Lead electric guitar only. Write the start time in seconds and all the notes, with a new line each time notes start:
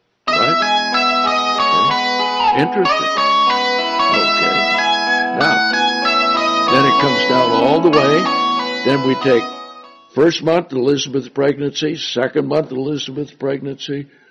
0.28 E5
0.62 G#5
0.94 E5
1.27 D#5
1.60 C#5
1.91 B4
2.85 D#5
3.18 C#5
3.50 B4
3.99 C#5
4.14 E5
4.79 G#5
5.41 F#5
5.73 G#5
6.05 E5
6.37 D#5
6.68 C#5
7.00 B4
7.93 D#5
8.26 C#5
8.59 B4
9.21 D#5
9.84 C#5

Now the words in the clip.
right? Okay. Interesting. Okay. Now, then it comes down all the way. Then we take first month Elizabeth's pregnancy, second month Elizabeth's pregnancy,